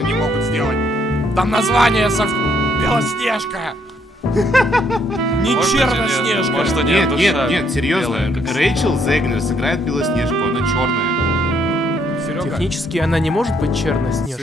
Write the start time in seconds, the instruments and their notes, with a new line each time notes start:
0.00 fingered electric bass A1, tine electric piano E3 A3 C#4 G4, tenor saxophone B4
0.33 fingered electric bass A1
0.50 fingered electric bass A2
0.61 fingered electric bass D2, tine electric piano D3 A3 C4 F#4, tenor saxophone A4
1.10 fingered electric bass D2
1.21 fingered electric bass A#1, tine electric piano C#3 G#3 A#3 F4
1.54 tenor saxophone G4
1.70 fingered electric bass G#1
1.82 fingered electric bass A1, tine electric piano C3 G3 A3 E4
2.12 tine electric piano C3 G3 A3 E4, tenor saxophone F#4
2.31 muted fingered electric bass stroke
2.42 fingered electric bass D2, tine electric piano C3 F3 A3 D4
2.49 tine electric piano F#3
2.75 fingered electric bass D2
2.91 fingered electric bass D3
4.23 fingered electric bass A1, tine electric piano C3 G3 A3 B3 E4
5.16 tenor saxophone E4, muted fingered electric bass stroke
5.32 fingered electric bass C2
5.47 tenor saxophone G4
5.62 muted fingered electric bass stroke
5.77 fingered electric bass B1, tenor saxophone F#4
6.34 tine electric piano C3 G3 A3 B3 E4
6.65 fingered electric bass D2, tine electric piano D3 F#3 B3 C4 E4, tenor saxophone E4
7.15 tenor saxophone D4
7.58 muted fingered electric bass stroke
7.74 fingered electric bass D2
8.04 muted fingered electric bass stroke
8.18 fingered electric bass C2
8.47 tine electric piano A5
8.63 fingered electric bass B1, tine electric piano F#5
8.75 fingered electric bass F#1, tine electric piano D3 F#3 B3 C4 D4 D5
9.06 fingered electric bass G1, tine electric piano D#3 G3 A#3 B3 F4
9.99 tenor saxophone D#4, muted fingered electric bass stroke
10.15 fingered electric bass A#1
10.31 tenor saxophone G4
10.45 muted fingered electric bass stroke
10.54 tenor saxophone G4
10.59 fingered electric bass G1, tenor saxophone F4
11.17 fingered electric bass E1, tine electric piano D3 E3 G3 G#3 C4
11.51 tenor saxophone E4
11.98 tenor saxophone D4
12.41 muted fingered electric bass stroke
12.57 fingered electric bass G1
12.87 muted fingered electric bass stroke
13.00 fingered electric bass F1, tine electric piano A#5
13.16 tine electric piano G#5
13.30 tine electric piano G5
13.46 fingered electric bass E1, tine electric piano E5
13.59 fingered electric bass G#1, tine electric piano D3 G3 G#3 C4 E4
13.89 fingered electric bass A1, tine electric piano C3 G3 A3 B3 E4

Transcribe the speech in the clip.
не могут сделать. Там название со... Белоснежка! Не не- Черноснежка! может, Нет, нет, нет, серьезно. белая, Рэйчел Зеглер сыграет Белоснежку, она черная. Серега, Технически она не может быть черноснежкой.